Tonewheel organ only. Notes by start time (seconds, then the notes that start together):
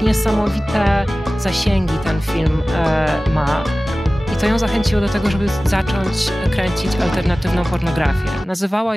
0.27 C#4 E4 A4
0.67 C#4 E4 A4
1.08 B3 E4 G#4
1.27 E4 G#4
1.48 B3 E4 G#4
1.88 C#4 F#4 A4
2.28 C#4 F#4 A4
2.67 D4 F#4 A4
2.86 F#4 A4
3.07 D4 F#4 A4
3.47 C#4 E4 A4
3.87 C#4 E4 A4
4.27 B3 E4 G#4
4.47 E4 G#4
4.67 B3 E4 G#4
5.07 C#4 F#4 A4
5.47 C#4 F#4 A4
5.87 D4 F#4 A4
6.06 F#4 A4
6.27 D4 F#4 A4
6.67 C#4 E4 A4
7.07 C#4 E4 A4
7.46 B3 E4 G#4
7.66 E4 G#4
7.86 B3 E4 G#4
8.27 C#4 F#4 A4